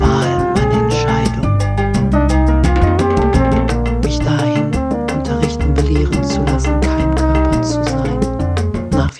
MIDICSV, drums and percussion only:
0, 0, Header, 1, 2, 480
1, 0, Start_track
1, 0, Key_signature, -2, "major"
1, 0, Tempo, 347826
1, 1260, Time_signature, 4, 2, 24, 8
1, 12547, End_track
2, 0, Start_track
2, 0, Title_t, "Drums"
2, 60, Note_on_c, 9, 63, 39
2, 65, Note_on_c, 9, 70, 30
2, 67, Note_on_c, 9, 56, 68
2, 198, Note_off_c, 9, 63, 0
2, 203, Note_off_c, 9, 70, 0
2, 205, Note_off_c, 9, 56, 0
2, 295, Note_on_c, 9, 68, 72
2, 299, Note_on_c, 9, 70, 75
2, 301, Note_on_c, 9, 63, 37
2, 304, Note_on_c, 9, 56, 108
2, 433, Note_off_c, 9, 68, 0
2, 437, Note_off_c, 9, 70, 0
2, 439, Note_off_c, 9, 63, 0
2, 442, Note_off_c, 9, 56, 0
2, 533, Note_on_c, 9, 63, 35
2, 539, Note_on_c, 9, 70, 30
2, 671, Note_off_c, 9, 63, 0
2, 677, Note_off_c, 9, 70, 0
2, 769, Note_on_c, 9, 63, 94
2, 775, Note_on_c, 9, 70, 73
2, 777, Note_on_c, 9, 66, 88
2, 777, Note_on_c, 9, 68, 112
2, 780, Note_on_c, 9, 56, 73
2, 907, Note_off_c, 9, 63, 0
2, 913, Note_off_c, 9, 70, 0
2, 915, Note_off_c, 9, 66, 0
2, 915, Note_off_c, 9, 68, 0
2, 918, Note_off_c, 9, 56, 0
2, 1006, Note_on_c, 9, 63, 78
2, 1017, Note_on_c, 9, 56, 75
2, 1020, Note_on_c, 9, 70, 32
2, 1144, Note_off_c, 9, 63, 0
2, 1155, Note_off_c, 9, 56, 0
2, 1158, Note_off_c, 9, 70, 0
2, 1255, Note_on_c, 9, 70, 76
2, 1257, Note_on_c, 9, 56, 108
2, 1393, Note_off_c, 9, 70, 0
2, 1395, Note_off_c, 9, 56, 0
2, 1490, Note_on_c, 9, 68, 115
2, 1498, Note_on_c, 9, 70, 33
2, 1505, Note_on_c, 9, 63, 36
2, 1628, Note_off_c, 9, 68, 0
2, 1636, Note_off_c, 9, 70, 0
2, 1643, Note_off_c, 9, 63, 0
2, 1723, Note_on_c, 9, 66, 59
2, 1723, Note_on_c, 9, 68, 75
2, 1729, Note_on_c, 9, 70, 80
2, 1732, Note_on_c, 9, 56, 71
2, 1735, Note_on_c, 9, 63, 99
2, 1861, Note_off_c, 9, 66, 0
2, 1861, Note_off_c, 9, 68, 0
2, 1867, Note_off_c, 9, 70, 0
2, 1870, Note_off_c, 9, 56, 0
2, 1873, Note_off_c, 9, 63, 0
2, 1973, Note_on_c, 9, 70, 33
2, 1979, Note_on_c, 9, 63, 38
2, 2111, Note_off_c, 9, 70, 0
2, 2117, Note_off_c, 9, 63, 0
2, 2209, Note_on_c, 9, 70, 72
2, 2211, Note_on_c, 9, 56, 102
2, 2213, Note_on_c, 9, 68, 86
2, 2215, Note_on_c, 9, 63, 35
2, 2347, Note_off_c, 9, 70, 0
2, 2349, Note_off_c, 9, 56, 0
2, 2351, Note_off_c, 9, 68, 0
2, 2353, Note_off_c, 9, 63, 0
2, 2450, Note_on_c, 9, 70, 29
2, 2452, Note_on_c, 9, 63, 35
2, 2452, Note_on_c, 9, 68, 104
2, 2588, Note_off_c, 9, 70, 0
2, 2590, Note_off_c, 9, 63, 0
2, 2590, Note_off_c, 9, 68, 0
2, 2679, Note_on_c, 9, 70, 75
2, 2681, Note_on_c, 9, 63, 96
2, 2689, Note_on_c, 9, 66, 91
2, 2692, Note_on_c, 9, 56, 69
2, 2817, Note_off_c, 9, 70, 0
2, 2819, Note_off_c, 9, 63, 0
2, 2827, Note_off_c, 9, 66, 0
2, 2830, Note_off_c, 9, 56, 0
2, 2921, Note_on_c, 9, 63, 85
2, 2928, Note_on_c, 9, 70, 32
2, 3059, Note_off_c, 9, 63, 0
2, 3066, Note_off_c, 9, 70, 0
2, 3161, Note_on_c, 9, 63, 95
2, 3165, Note_on_c, 9, 70, 82
2, 3175, Note_on_c, 9, 68, 116
2, 3177, Note_on_c, 9, 56, 117
2, 3299, Note_off_c, 9, 63, 0
2, 3303, Note_off_c, 9, 70, 0
2, 3313, Note_off_c, 9, 68, 0
2, 3315, Note_off_c, 9, 56, 0
2, 3405, Note_on_c, 9, 70, 32
2, 3543, Note_off_c, 9, 70, 0
2, 3639, Note_on_c, 9, 64, 107
2, 3645, Note_on_c, 9, 70, 73
2, 3650, Note_on_c, 9, 56, 73
2, 3652, Note_on_c, 9, 65, 94
2, 3652, Note_on_c, 9, 68, 108
2, 3777, Note_off_c, 9, 64, 0
2, 3783, Note_off_c, 9, 70, 0
2, 3788, Note_off_c, 9, 56, 0
2, 3790, Note_off_c, 9, 65, 0
2, 3790, Note_off_c, 9, 68, 0
2, 3807, Note_on_c, 9, 65, 97
2, 3887, Note_on_c, 9, 56, 69
2, 3897, Note_on_c, 9, 70, 31
2, 3945, Note_off_c, 9, 65, 0
2, 3964, Note_on_c, 9, 66, 90
2, 4025, Note_off_c, 9, 56, 0
2, 4035, Note_off_c, 9, 70, 0
2, 4102, Note_off_c, 9, 66, 0
2, 4123, Note_on_c, 9, 56, 100
2, 4128, Note_on_c, 9, 64, 96
2, 4130, Note_on_c, 9, 66, 91
2, 4130, Note_on_c, 9, 68, 75
2, 4131, Note_on_c, 9, 70, 71
2, 4261, Note_off_c, 9, 56, 0
2, 4266, Note_off_c, 9, 64, 0
2, 4268, Note_off_c, 9, 66, 0
2, 4268, Note_off_c, 9, 68, 0
2, 4269, Note_off_c, 9, 70, 0
2, 4283, Note_on_c, 9, 66, 110
2, 4372, Note_on_c, 9, 70, 31
2, 4374, Note_on_c, 9, 64, 79
2, 4421, Note_off_c, 9, 66, 0
2, 4440, Note_on_c, 9, 66, 89
2, 4510, Note_off_c, 9, 70, 0
2, 4512, Note_off_c, 9, 64, 0
2, 4578, Note_off_c, 9, 66, 0
2, 4595, Note_on_c, 9, 66, 101
2, 4595, Note_on_c, 9, 68, 116
2, 4608, Note_on_c, 9, 56, 78
2, 4612, Note_on_c, 9, 64, 114
2, 4617, Note_on_c, 9, 70, 76
2, 4733, Note_off_c, 9, 66, 0
2, 4733, Note_off_c, 9, 68, 0
2, 4746, Note_off_c, 9, 56, 0
2, 4750, Note_off_c, 9, 64, 0
2, 4755, Note_off_c, 9, 70, 0
2, 4757, Note_on_c, 9, 66, 92
2, 4852, Note_on_c, 9, 56, 74
2, 4852, Note_on_c, 9, 64, 100
2, 4860, Note_on_c, 9, 70, 32
2, 4895, Note_off_c, 9, 66, 0
2, 4918, Note_on_c, 9, 66, 110
2, 4990, Note_off_c, 9, 56, 0
2, 4990, Note_off_c, 9, 64, 0
2, 4998, Note_off_c, 9, 70, 0
2, 5056, Note_off_c, 9, 66, 0
2, 5079, Note_on_c, 9, 65, 65
2, 5095, Note_on_c, 9, 60, 68
2, 5103, Note_on_c, 9, 70, 67
2, 5217, Note_off_c, 9, 65, 0
2, 5233, Note_off_c, 9, 60, 0
2, 5241, Note_off_c, 9, 70, 0
2, 5323, Note_on_c, 9, 65, 89
2, 5334, Note_on_c, 9, 63, 33
2, 5337, Note_on_c, 9, 70, 30
2, 5341, Note_on_c, 9, 60, 33
2, 5461, Note_off_c, 9, 65, 0
2, 5472, Note_off_c, 9, 63, 0
2, 5475, Note_off_c, 9, 70, 0
2, 5479, Note_off_c, 9, 60, 0
2, 5564, Note_on_c, 9, 63, 82
2, 5574, Note_on_c, 9, 70, 62
2, 5581, Note_on_c, 9, 60, 52
2, 5702, Note_off_c, 9, 63, 0
2, 5712, Note_off_c, 9, 70, 0
2, 5719, Note_off_c, 9, 60, 0
2, 5802, Note_on_c, 9, 65, 63
2, 5809, Note_on_c, 9, 63, 31
2, 5817, Note_on_c, 9, 70, 28
2, 5940, Note_off_c, 9, 65, 0
2, 5947, Note_off_c, 9, 63, 0
2, 5955, Note_off_c, 9, 70, 0
2, 6048, Note_on_c, 9, 63, 32
2, 6057, Note_on_c, 9, 60, 61
2, 6057, Note_on_c, 9, 70, 64
2, 6186, Note_off_c, 9, 63, 0
2, 6195, Note_off_c, 9, 60, 0
2, 6195, Note_off_c, 9, 70, 0
2, 6287, Note_on_c, 9, 65, 90
2, 6294, Note_on_c, 9, 60, 31
2, 6295, Note_on_c, 9, 63, 33
2, 6295, Note_on_c, 9, 70, 27
2, 6425, Note_off_c, 9, 65, 0
2, 6432, Note_off_c, 9, 60, 0
2, 6433, Note_off_c, 9, 63, 0
2, 6433, Note_off_c, 9, 70, 0
2, 6525, Note_on_c, 9, 65, 64
2, 6532, Note_on_c, 9, 70, 67
2, 6533, Note_on_c, 9, 63, 34
2, 6541, Note_on_c, 9, 60, 30
2, 6541, Note_on_c, 9, 61, 74
2, 6663, Note_off_c, 9, 65, 0
2, 6670, Note_off_c, 9, 70, 0
2, 6671, Note_off_c, 9, 63, 0
2, 6679, Note_off_c, 9, 60, 0
2, 6679, Note_off_c, 9, 61, 0
2, 6773, Note_on_c, 9, 63, 64
2, 6774, Note_on_c, 9, 70, 27
2, 6776, Note_on_c, 9, 60, 35
2, 6911, Note_off_c, 9, 63, 0
2, 6912, Note_off_c, 9, 70, 0
2, 6914, Note_off_c, 9, 60, 0
2, 7013, Note_on_c, 9, 65, 83
2, 7019, Note_on_c, 9, 70, 68
2, 7020, Note_on_c, 9, 60, 62
2, 7020, Note_on_c, 9, 63, 33
2, 7151, Note_off_c, 9, 65, 0
2, 7157, Note_off_c, 9, 70, 0
2, 7158, Note_off_c, 9, 60, 0
2, 7158, Note_off_c, 9, 63, 0
2, 7251, Note_on_c, 9, 63, 34
2, 7255, Note_on_c, 9, 70, 28
2, 7258, Note_on_c, 9, 60, 31
2, 7389, Note_off_c, 9, 63, 0
2, 7393, Note_off_c, 9, 70, 0
2, 7396, Note_off_c, 9, 60, 0
2, 7487, Note_on_c, 9, 65, 83
2, 7494, Note_on_c, 9, 63, 91
2, 7495, Note_on_c, 9, 70, 71
2, 7496, Note_on_c, 9, 60, 56
2, 7625, Note_off_c, 9, 65, 0
2, 7632, Note_off_c, 9, 63, 0
2, 7633, Note_off_c, 9, 70, 0
2, 7634, Note_off_c, 9, 60, 0
2, 7734, Note_on_c, 9, 63, 34
2, 7737, Note_on_c, 9, 65, 67
2, 7744, Note_on_c, 9, 70, 27
2, 7872, Note_off_c, 9, 63, 0
2, 7875, Note_off_c, 9, 65, 0
2, 7882, Note_off_c, 9, 70, 0
2, 7976, Note_on_c, 9, 60, 58
2, 7977, Note_on_c, 9, 63, 32
2, 7982, Note_on_c, 9, 70, 64
2, 8114, Note_off_c, 9, 60, 0
2, 8115, Note_off_c, 9, 63, 0
2, 8120, Note_off_c, 9, 70, 0
2, 8217, Note_on_c, 9, 60, 33
2, 8217, Note_on_c, 9, 65, 65
2, 8219, Note_on_c, 9, 70, 28
2, 8227, Note_on_c, 9, 63, 31
2, 8355, Note_off_c, 9, 60, 0
2, 8355, Note_off_c, 9, 65, 0
2, 8357, Note_off_c, 9, 70, 0
2, 8365, Note_off_c, 9, 63, 0
2, 8453, Note_on_c, 9, 65, 89
2, 8453, Note_on_c, 9, 66, 64
2, 8454, Note_on_c, 9, 60, 34
2, 8454, Note_on_c, 9, 61, 75
2, 8460, Note_on_c, 9, 70, 72
2, 8463, Note_on_c, 9, 63, 77
2, 8591, Note_off_c, 9, 65, 0
2, 8591, Note_off_c, 9, 66, 0
2, 8592, Note_off_c, 9, 60, 0
2, 8592, Note_off_c, 9, 61, 0
2, 8598, Note_off_c, 9, 70, 0
2, 8601, Note_off_c, 9, 63, 0
2, 8691, Note_on_c, 9, 60, 35
2, 8692, Note_on_c, 9, 63, 75
2, 8696, Note_on_c, 9, 65, 62
2, 8712, Note_on_c, 9, 70, 28
2, 8829, Note_off_c, 9, 60, 0
2, 8830, Note_off_c, 9, 63, 0
2, 8834, Note_off_c, 9, 65, 0
2, 8850, Note_off_c, 9, 70, 0
2, 8931, Note_on_c, 9, 60, 65
2, 8935, Note_on_c, 9, 65, 67
2, 8937, Note_on_c, 9, 63, 33
2, 8944, Note_on_c, 9, 70, 67
2, 9069, Note_off_c, 9, 60, 0
2, 9073, Note_off_c, 9, 65, 0
2, 9075, Note_off_c, 9, 63, 0
2, 9082, Note_off_c, 9, 70, 0
2, 9169, Note_on_c, 9, 60, 33
2, 9170, Note_on_c, 9, 65, 92
2, 9186, Note_on_c, 9, 63, 33
2, 9187, Note_on_c, 9, 70, 27
2, 9307, Note_off_c, 9, 60, 0
2, 9308, Note_off_c, 9, 65, 0
2, 9324, Note_off_c, 9, 63, 0
2, 9325, Note_off_c, 9, 70, 0
2, 9413, Note_on_c, 9, 60, 54
2, 9419, Note_on_c, 9, 63, 85
2, 9428, Note_on_c, 9, 70, 66
2, 9551, Note_off_c, 9, 60, 0
2, 9557, Note_off_c, 9, 63, 0
2, 9566, Note_off_c, 9, 70, 0
2, 9654, Note_on_c, 9, 65, 62
2, 9665, Note_on_c, 9, 70, 29
2, 9672, Note_on_c, 9, 63, 34
2, 9792, Note_off_c, 9, 65, 0
2, 9803, Note_off_c, 9, 70, 0
2, 9810, Note_off_c, 9, 63, 0
2, 9891, Note_on_c, 9, 60, 62
2, 9905, Note_on_c, 9, 70, 67
2, 9907, Note_on_c, 9, 63, 33
2, 10029, Note_off_c, 9, 60, 0
2, 10043, Note_off_c, 9, 70, 0
2, 10045, Note_off_c, 9, 63, 0
2, 10140, Note_on_c, 9, 60, 34
2, 10141, Note_on_c, 9, 65, 84
2, 10147, Note_on_c, 9, 63, 32
2, 10148, Note_on_c, 9, 70, 28
2, 10278, Note_off_c, 9, 60, 0
2, 10279, Note_off_c, 9, 65, 0
2, 10285, Note_off_c, 9, 63, 0
2, 10286, Note_off_c, 9, 70, 0
2, 10385, Note_on_c, 9, 60, 31
2, 10385, Note_on_c, 9, 61, 74
2, 10386, Note_on_c, 9, 65, 63
2, 10386, Note_on_c, 9, 66, 67
2, 10389, Note_on_c, 9, 70, 70
2, 10392, Note_on_c, 9, 63, 36
2, 10523, Note_off_c, 9, 60, 0
2, 10523, Note_off_c, 9, 61, 0
2, 10524, Note_off_c, 9, 65, 0
2, 10524, Note_off_c, 9, 66, 0
2, 10527, Note_off_c, 9, 70, 0
2, 10530, Note_off_c, 9, 63, 0
2, 10626, Note_on_c, 9, 60, 33
2, 10626, Note_on_c, 9, 70, 26
2, 10764, Note_off_c, 9, 60, 0
2, 10764, Note_off_c, 9, 70, 0
2, 10855, Note_on_c, 9, 60, 64
2, 10867, Note_on_c, 9, 65, 73
2, 10868, Note_on_c, 9, 70, 68
2, 10869, Note_on_c, 9, 63, 33
2, 10993, Note_off_c, 9, 60, 0
2, 11005, Note_off_c, 9, 65, 0
2, 11006, Note_off_c, 9, 70, 0
2, 11007, Note_off_c, 9, 63, 0
2, 11100, Note_on_c, 9, 60, 32
2, 11101, Note_on_c, 9, 63, 32
2, 11107, Note_on_c, 9, 70, 29
2, 11110, Note_on_c, 9, 65, 80
2, 11238, Note_off_c, 9, 60, 0
2, 11239, Note_off_c, 9, 63, 0
2, 11245, Note_off_c, 9, 70, 0
2, 11248, Note_off_c, 9, 65, 0
2, 11340, Note_on_c, 9, 60, 53
2, 11345, Note_on_c, 9, 63, 86
2, 11357, Note_on_c, 9, 70, 72
2, 11478, Note_off_c, 9, 60, 0
2, 11483, Note_off_c, 9, 63, 0
2, 11495, Note_off_c, 9, 70, 0
2, 11589, Note_on_c, 9, 63, 35
2, 11598, Note_on_c, 9, 70, 29
2, 11727, Note_off_c, 9, 63, 0
2, 11736, Note_off_c, 9, 70, 0
2, 11825, Note_on_c, 9, 60, 61
2, 11825, Note_on_c, 9, 66, 64
2, 11831, Note_on_c, 9, 63, 32
2, 11835, Note_on_c, 9, 70, 66
2, 11963, Note_off_c, 9, 60, 0
2, 11963, Note_off_c, 9, 66, 0
2, 11969, Note_off_c, 9, 63, 0
2, 11973, Note_off_c, 9, 70, 0
2, 12064, Note_on_c, 9, 66, 82
2, 12071, Note_on_c, 9, 60, 33
2, 12074, Note_on_c, 9, 63, 31
2, 12078, Note_on_c, 9, 70, 27
2, 12202, Note_off_c, 9, 66, 0
2, 12209, Note_off_c, 9, 60, 0
2, 12212, Note_off_c, 9, 63, 0
2, 12216, Note_off_c, 9, 70, 0
2, 12309, Note_on_c, 9, 63, 79
2, 12313, Note_on_c, 9, 70, 64
2, 12314, Note_on_c, 9, 60, 34
2, 12314, Note_on_c, 9, 61, 75
2, 12447, Note_off_c, 9, 63, 0
2, 12451, Note_off_c, 9, 70, 0
2, 12452, Note_off_c, 9, 60, 0
2, 12452, Note_off_c, 9, 61, 0
2, 12547, End_track
0, 0, End_of_file